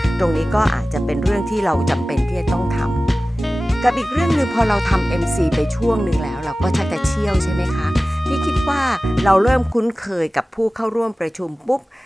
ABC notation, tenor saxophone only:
X:1
M:4/4
L:1/16
Q:"Swing 16ths" 1/4=99
K:Bbm
V:1 name="Tenor saxophone"
B4 z12 | z6 E F B d e d B4- | B4 z8 E D2 A | B2 e2 e12 |]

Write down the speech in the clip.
ตรงนี้ก็อาจจะเป็นเรื่องที่เราจำเป็นที่จะต้องทำกับอีกเรื่องหนึ่งพอเราทำ MC ไปช่วงหนึ่งแล้ว เราก็ชักจะเชี่ยวใช่ไหมคะ พี่คิดว่าเราเริ่มคุ้นเคยกับผู้เข้าร่วมประชุมปุ๊บ